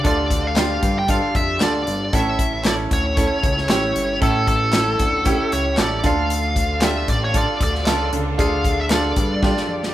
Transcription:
Already playing: grand piano D3 D4 F4 A4, string section D3 D4 F4 G4
0.04 analog synth bass D2, grand piano D4 F4 A4, lead electric guitar D5, kick, closed hi-hat
0.30 kick, closed hi-hat
0.47 lead electric guitar F5
0.56 grand piano D4 F4 G4, lead electric guitar F5, snare, clap, closed hi-hat
0.83 analog synth bass G2, kick, closed hi-hat
0.99 lead electric guitar G5
1.08 grand piano D4 F4 A4, lead electric guitar F5, kick, closed hi-hat
1.35 analog synth bass F2, lead electric guitar E5, kick, closed hi-hat
1.60 analog synth bass D2, grand piano D4 F4 A4, lead electric guitar D5, snare, clap, closed hi-hat
1.87 analog synth bass G1, closed hi-hat
2.12 analog synth bass A1, grand piano A2 C#4 E4 A4, string section A3 C#4 E4, lead electric guitar E5, kick, closed hi-hat
2.39 kick, closed hi-hat
2.65 grand piano C#4 E4 A4, lead electric guitar D5, snare, clap, closed hi-hat
2.91 analog synth bass D2, lead electric guitar C#5, kick, closed hi-hat
3.17 grand piano C#4 E4 A4, kick, closed hi-hat
3.43 analog synth bass C#2, kick, closed hi-hat
3.58 snare
3.69 analog synth bass A1, grand piano C#4 E4 G4, lead electric guitar C#5, snare, clap, closed hi-hat
3.96 analog synth bass G1, closed hi-hat
4.21 analog synth bass A1, grand piano A2 C#4 E4 A4, lead electric guitar A4, kick, closed hi-hat
4.47 lead electric guitar A4, kick, closed hi-hat
4.73 grand piano C#4 E4 A4, snare, clap, closed hi-hat
4.99 analog synth bass D2, kick, closed hi-hat
5.25 grand piano C#4 E4 G4, kick, closed hi-hat
5.52 analog synth bass C#2, lead electric guitar C#5, closed hi-hat
5.77 analog synth bass A1, grand piano C#4 E4 A4, lead electric guitar D5, snare, clap, closed hi-hat
6.03 analog synth bass D2, grand piano D3 D4 F4 A4, string section D3 D4 F4 A4, lead electric guitar F5, kick, closed hi-hat
6.30 closed hi-hat
6.56 kick, closed hi-hat
6.81 grand piano D4 F4 G4, lead electric guitar E5, snare, clap, closed hi-hat
7.08 analog synth bass A1, lead electric guitar D5, kick, closed hi-hat
7.24 lead electric guitar C#5
7.34 grand piano D4 F4 A4, lead electric guitar D5, kick, closed hi-hat
7.61 analog synth bass D2, lead electric guitar D5, kick, closed hi-hat
7.75 snare
7.86 analog synth bass C#2, grand piano D4 F4 A4, snare, clap, closed hi-hat
8.13 analog synth bass C#2, grand piano D3, closed hi-hat
8.38 analog synth bass D2, grand piano D4 F4 G#4, lead electric guitar F5, kick, closed hi-hat
8.45 grand piano A4
8.64 kick, closed hi-hat
8.80 lead electric guitar E5
8.90 grand piano D4 F4 A4, lead electric guitar D5, snare, clap, closed hi-hat
9.16 analog synth bass G2, kick, closed hi-hat
9.42 grand piano D4 F4 G4, kick, snare
9.57 snare
9.69 analog synth bass F2
9.83 snare

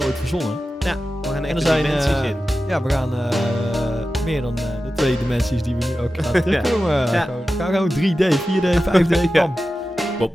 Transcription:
Already playing: sub bass D2, grand piano G3 D4 F4 B4
0.00 grand piano D5
0.40 grand piano D4, closed hi-hat
0.81 sub bass G1, grand piano G3, kick, closed hi-hat
1.23 grand piano D#4, closed hi-hat
1.65 grand piano G4, snare, closed hi-hat
2.07 sub bass G2, grand piano D#4, kick, closed hi-hat
2.48 grand piano G4, kick, closed hi-hat
2.90 sub bass G2, grand piano D#4, kick, closed hi-hat
3.31 grand piano G3, snare, closed hi-hat
3.73 sub bass G1, grand piano D#4, closed hi-hat
4.15 sub bass G#1, grand piano G#3, kick, closed hi-hat
4.56 grand piano D#4, closed hi-hat
4.98 grand piano C5, snare, closed hi-hat
5.40 sub bass D#2, grand piano D#4, kick, closed hi-hat
5.81 grand piano C5, closed hi-hat
6.23 grand piano D#4, closed hi-hat
6.64 grand piano G#3, snare, closed hi-hat
7.06 grand piano D#4, closed hi-hat
7.48 grand piano G#3, kick, closed hi-hat
7.90 grand piano F4, closed hi-hat
8.31 grand piano G#4, snare, closed hi-hat
8.73 grand piano F4, kick, closed hi-hat
9.14 grand piano G#4, kick, closed hi-hat
9.56 grand piano F4 D#5, closed hi-hat
9.98 grand piano G#3 F5, snare, closed hi-hat

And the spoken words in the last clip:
ooit verzonnen. ja we gaan echt de zijn, dimensies in. Ja, we gaan meer dan de twee dimensies die we nu ook laten terugkomen. Ja. Gewoon, we gaan gewoon 3D, 4D, 5D, Ja. bam. Bob